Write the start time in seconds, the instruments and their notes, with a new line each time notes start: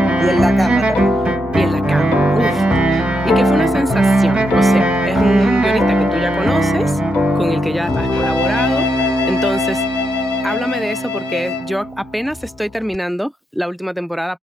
Already playing: grand piano C2 G2 C4 E4 G4, violin G4
0.08 cello F3
0.37 grand piano C2, cello G3
0.67 cello B3
0.82 cello A3
0.96 cello G3, grand piano B3 F4 G4, violin B4
1.26 cello F3
1.54 grand piano G2, cello E3
1.84 cello D3
1.99 cello E3
2.11 cello D3, grand piano B3 F4 G4, violin B4
2.41 cello F3
2.56 cello G3
2.71 grand piano C2, cello E3
3.00 cello F3
3.29 cello G3, grand piano C4 F4 A4, violin A4
3.59 cello E3
3.75 cello F3
3.90 grand piano C3, cello G3
4.35 cello A3
4.50 cello G3, grand piano C4 F4 A4, violin A4
4.81 cello F3
5.13 grand piano C2, cello G3
5.46 cello B3
5.63 cello A3
5.78 cello G3, grand piano D4 F4 B4, violin B4
6.12 cello F3
6.46 grand piano G2, cello E3
6.80 cello D3
6.99 cello E3
7.15 cello D3, grand piano D4 F4 B4, violin B4
7.88 grand piano C2, cello C3, violin E5
7.95 grand piano C3
8.02 grand piano E4
8.09 grand piano G4
8.16 grand piano C5
8.23 grand piano G5